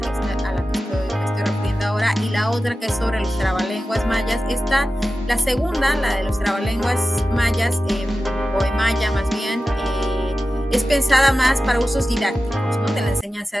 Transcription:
0.02 tine electric piano A#3 C4 D#4, closed hi-hat
0.06 sub bass G#1, tine electric piano G#4
0.22 snare
0.39 closed hi-hat
0.58 kick
0.74 snare, closed hi-hat
0.93 kick
1.09 sub bass G#2, tine electric piano A#3 C4 D#4, closed hi-hat
1.15 tine electric piano G#4
1.46 snare, closed hi-hat
1.65 kick
1.81 closed hi-hat
2.00 closed hi-hat
2.16 snare, closed hi-hat
2.36 snare
2.53 closed hi-hat
2.87 sub bass A#1, tine electric piano G#3 C4 D#4, kick, closed hi-hat
2.93 tine electric piano F4
3.24 open hi-hat
3.43 kick
3.59 snare, closed hi-hat
3.94 sub bass F1, tine electric piano G#3 C4, kick, closed hi-hat
3.98 tine electric piano D#4 F4
4.14 closed hi-hat
4.31 closed hi-hat
4.67 closed hi-hat
5.02 snare, closed hi-hat
5.38 closed hi-hat
5.57 kick
5.72 tine electric piano G#3 C4 D#4, closed hi-hat
5.76 sub bass F1, tine electric piano G4
5.94 snare
6.10 closed hi-hat
6.29 kick
6.46 snare, closed hi-hat
6.65 kick
6.79 sub bass F2, tine electric piano G#3 C4, closed hi-hat
6.84 tine electric piano D#4 G4
7.18 kick, closed hi-hat
7.36 kick
7.54 closed hi-hat
7.72 closed hi-hat
7.89 sub bass F1, snare, closed hi-hat
8.09 snare
8.25 tine electric piano G#3 C4 D#4 G4, closed hi-hat
8.58 sub bass C2, tine electric piano A#3 D4 D#4, analog synth pad A#4, kick, closed hi-hat
8.64 tine electric piano G4
8.96 open hi-hat
9.14 kick
9.31 snare, closed hi-hat
9.66 sub bass G1, tine electric piano A#3 D4 D#4, kick, closed hi-hat
9.72 tine electric piano G4
9.86 closed hi-hat
10.03 closed hi-hat
10.38 closed hi-hat
10.73 snare, closed hi-hat
11.09 closed hi-hat
11.28 kick
11.43 sub bass G#1, tine electric piano A#3 C4 D#4, closed hi-hat
11.49 tine electric piano G#4
11.64 snare
11.81 closed hi-hat
12.00 kick
12.17 snare, closed hi-hat
12.35 kick
12.51 sub bass G#2, tine electric piano A#3 C4, closed hi-hat
12.55 tine electric piano D#4 G#4
12.87 snare, closed hi-hat
13.06 kick

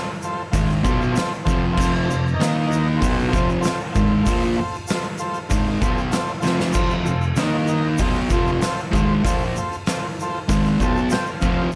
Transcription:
Already playing: transistor combo organ F4 A4 C5
0.22 transistor combo organ F4 A4 C5, shaker
0.52 distorted electric guitar G#2 D#3 G#3, transistor combo organ F4 A4 C5, kick, open hi-hat, shaker
0.70 shaker
0.83 distorted electric guitar B2 F#3 B3, transistor combo organ F4 A4 C5, kick, shaker
1.02 shaker
1.11 transistor combo organ F4 A4 C5
1.15 muted distorted electric guitar stroke, snare, open hi-hat, shaker
1.33 shaker
1.45 distorted electric guitar F2 C3 F3, transistor combo organ F4 A4 C5, kick, shaker
1.73 transistor combo organ F4 A4 C5
1.77 distorted electric guitar F2 C3 F3, kick, crash, shaker
1.95 shaker
2.03 transistor combo organ F4 A4 C5
2.09 distorted electric guitar F2 C3, shaker
2.27 shaker
2.34 transistor combo organ D#4 A#4 D#5
2.40 distorted electric guitar D#3 A#3 D#4, snare, open hi-hat, shaker
2.66 transistor combo organ D#4 A#4 D#5
2.72 shaker
2.97 transistor combo organ F4 A4 C5
3.01 distorted electric guitar B2 F#3 B3, kick, open hi-hat, shaker
3.19 shaker
3.27 transistor combo organ F4 A4 C5
3.33 distorted electric guitar F2 C3 F3, kick, shaker
3.50 shaker
3.61 transistor combo organ F4 A4 C5, open hi-hat, shaker
3.65 muted distorted electric guitar stroke, snare
3.80 shaker
3.92 distorted electric guitar G#2, transistor combo organ F4 A4 C5, kick, shaker
3.96 distorted electric guitar D#3 G#3
4.21 transistor combo organ F4 A4 C5
4.26 distorted electric guitar A#2 F3 A#3, kick, open hi-hat, shaker
4.42 shaker
4.56 transistor combo organ F4 A4 C5
4.74 shaker
4.87 transistor combo organ F4 A4 C5, snare, open hi-hat, shaker
5.03 shaker
5.18 transistor combo organ F4 A4 C5, shaker
5.34 shaker
5.49 distorted electric guitar G#2 D#3 G#3, transistor combo organ F4 A4 C5, kick, open hi-hat, shaker
5.66 shaker
5.81 distorted electric guitar B2 F#3 B3, transistor combo organ F4 A4 C5, kick, shaker
5.98 shaker
6.11 transistor combo organ F4 A4 C5, muted distorted electric guitar stroke, snare, open hi-hat, shaker
6.27 shaker
6.40 distorted electric guitar F2 C3, transistor combo organ F4 A4 C5, shaker
6.45 distorted electric guitar F3, snare
6.59 snare, shaker
6.72 distorted electric guitar F2 C3 F3, transistor combo organ F4 A4 C5, kick, crash, shaker
6.90 shaker
7.05 distorted electric guitar F2 C3, transistor combo organ F4 A4 C5, shaker
7.21 shaker
7.36 distorted electric guitar D#3 A#3 D#4, transistor combo organ D#4 A#4 D#5, snare, open hi-hat, shaker
7.67 transistor combo organ D#4 A#4 D#5, shaker
7.98 distorted electric guitar B2 F#3 B3, transistor combo organ F4 A4, kick, open hi-hat, shaker
8.02 transistor combo organ C5
8.14 shaker
8.30 distorted electric guitar F2 C3 F3, transistor combo organ F4 A4 C5, kick, shaker
8.47 shaker
8.61 transistor combo organ F4 A4 C5, muted distorted electric guitar stroke, snare, open hi-hat, shaker
8.78 shaker
8.91 distorted electric guitar G#2 D#3 G#3, transistor combo organ F4, kick, shaker
8.96 transistor combo organ A4 C5
9.23 distorted electric guitar A#2 F3 A#3, transistor combo organ F4 A4 C5, kick, open hi-hat, shaker
9.41 shaker
9.56 transistor combo organ F4 A4 C5, shaker
9.72 shaker
9.86 transistor combo organ F4 A4, snare, open hi-hat, shaker
9.90 transistor combo organ C5
10.20 transistor combo organ F4 A4 C5, shaker
10.48 distorted electric guitar G#2 D#3 G#3, transistor combo organ F4 A4 C5, kick, open hi-hat, shaker
10.65 shaker
10.79 distorted electric guitar B2 F#3 B3, transistor combo organ F4 A4 C5, kick, shaker
10.84 transistor combo organ A5
10.96 shaker
11.10 transistor combo organ F4 A4 C5 G5, muted distorted electric guitar stroke, snare, open hi-hat, shaker
11.26 shaker
11.31 transistor combo organ F5
11.41 distorted electric guitar F2 C3 F3, kick, shaker
11.45 transistor combo organ F4 A4 C5

